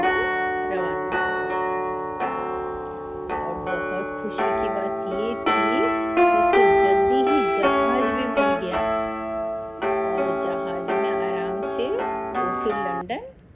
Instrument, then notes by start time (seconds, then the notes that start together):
steel-string acoustic guitar
Already playing: F#3
0.03 D2 F#4
0.77 F#3
1.12 D2 F#4
1.50 F#3
2.20 D2 C4
3.29 D2
3.66 F#3
4.38 A2 G4
5.11 C#4
5.46 A2 E4
5.83 A3
6.17 F4
6.53 A2 G4
7.26 E4
7.63 A2 C#4
8.01 A3
8.37 C#4
8.72 A2 E4
9.82 A2 G4
10.18 C#4
10.88 A2 G4
11.63 C#4
11.99 A2
12.34 B2
12.69 C#3